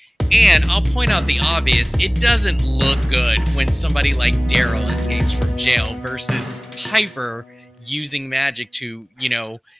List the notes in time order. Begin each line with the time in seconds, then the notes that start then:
0.20 B1, kick, closed hi-hat
0.33 muted conga
0.41 closed hi-hat, high conga
0.55 kick
0.63 closed hi-hat, muted conga
0.76 high conga
0.85 closed hi-hat, muted conga, low conga
1.07 C#2, snare, closed hi-hat, high conga
1.20 muted conga
1.29 closed hi-hat
1.42 cross-stick, closed hi-hat, muted conga, high conga
1.50 closed hi-hat
1.72 kick, cross-stick, open hi-hat, muted conga, high conga, low conga
1.85 closed hi-hat
1.94 B1, kick, closed hi-hat, muted conga
2.16 closed hi-hat, high conga
2.29 kick, muted conga
2.37 closed hi-hat
2.50 muted conga, high conga
2.59 closed hi-hat, low conga
2.80 B1, snare, closed hi-hat, muted conga, high conga
3.03 closed hi-hat, muted conga, low conga
3.16 closed hi-hat, high conga
3.24 closed hi-hat
3.37 cross-stick, muted conga
3.46 open hi-hat, high conga
3.59 closed hi-hat, muted conga
3.68 B1 B2 B3, kick, closed hi-hat
3.90 closed hi-hat, muted conga, high conga
4.02 kick
4.11 closed hi-hat, muted conga
4.24 high conga
4.33 closed hi-hat, low conga
4.46 muted conga
4.55 C#2, snare, closed hi-hat, high conga
4.67 muted conga
4.77 closed hi-hat
4.89 cross-stick, closed hi-hat, high conga
4.98 closed hi-hat, muted conga
5.15 C2
5.20 kick, cross-stick, open hi-hat, muted conga, high conga, low conga
5.33 closed hi-hat
5.42 kick, closed hi-hat
5.64 closed hi-hat
5.76 kick, closed hi-hat
5.85 closed hi-hat
6.07 closed hi-hat
6.29 snare, closed hi-hat
6.51 closed hi-hat
6.63 closed hi-hat
6.72 closed hi-hat
6.85 cross-stick
6.94 open hi-hat
7.07 closed hi-hat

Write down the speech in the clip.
and i'll point out the obvious it doesn't look good when somebody like daryl escapes from jail versus piper using magic to you know